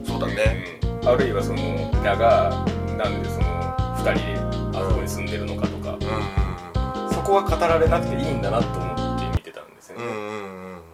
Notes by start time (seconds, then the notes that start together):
0.08 A#1 A#3 C#4 F4 G#4 C5, closed hi-hat, tambourine
0.28 closed hi-hat, tambourine
0.46 A#1, kick, closed hi-hat, tambourine
0.65 closed hi-hat
0.82 A#1 A#3, kick, closed hi-hat, tambourine
1.02 G#1 A#3 C#4 F4 G#4 A#4, closed hi-hat, tambourine
1.19 snare, closed hi-hat, tambourine
1.39 A#3 C#4 F4 G#4 C5, closed hi-hat
1.57 C#4, closed hi-hat, tambourine
1.77 closed hi-hat, tambourine
1.92 F1 G#3 C4 D#4 F4 G4 C5, kick, closed hi-hat, tambourine
2.14 closed hi-hat
2.30 closed hi-hat, tambourine
2.50 C4, closed hi-hat, tambourine
2.67 A#3, snare, closed hi-hat, tambourine
2.88 closed hi-hat
3.04 F1 G#3 D#4 F4 G4 C5, closed hi-hat, tambourine
3.24 closed hi-hat, tambourine
3.41 C4, kick, closed hi-hat, tambourine
3.62 closed hi-hat
3.79 A#1, kick, closed hi-hat, tambourine
3.98 G#3 D#4 F4 G4 A#4, closed hi-hat, tambourine
4.15 D#4, snare, closed hi-hat, tambourine
4.35 G#3 D#4 F4 G4 C5, closed hi-hat
4.52 closed hi-hat, tambourine
4.73 F1, closed hi-hat, tambourine
4.88 G#3 D#4 F4 G4 C5, kick, closed hi-hat, tambourine
5.10 closed hi-hat
5.27 closed hi-hat, tambourine
5.47 closed hi-hat, tambourine
5.64 snare, closed hi-hat, tambourine
5.84 closed hi-hat
6.00 F1 G#3 D#4 F4 G4 C5, closed hi-hat, tambourine
6.20 closed hi-hat, tambourine
6.37 F1, kick, closed hi-hat, tambourine
6.58 closed hi-hat
6.74 C2 C4, kick, closed hi-hat, tambourine
6.94 G#3 D#4 F4 G4 A#4, muted fingered electric bass stroke, closed hi-hat, tambourine
7.11 C2, snare, closed hi-hat, tambourine
7.31 G#3 D#4 F4 G4 C5, closed hi-hat
7.48 D#4, kick, closed hi-hat, tambourine
7.69 F1, closed hi-hat, tambourine
7.84 A#1 C#3 A#3 C#4 F4 G#4 C5, kick, closed hi-hat, tambourine
8.06 closed hi-hat
8.23 closed hi-hat, tambourine
8.43 C#4, closed hi-hat, tambourine
8.60 C4, snare, closed hi-hat, tambourine
8.80 closed hi-hat
8.97 A#1 A#3 C#4 F4 G#4 C5, closed hi-hat, tambourine
9.18 closed hi-hat, tambourine
9.33 closed hi-hat, tambourine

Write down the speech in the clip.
そうだね、うんあるいはそのみんながなんでその 2人であそこに住んでるのかとか、うんうん そこは語られなくていいんだなと思って見てたんですよね、うんうんうん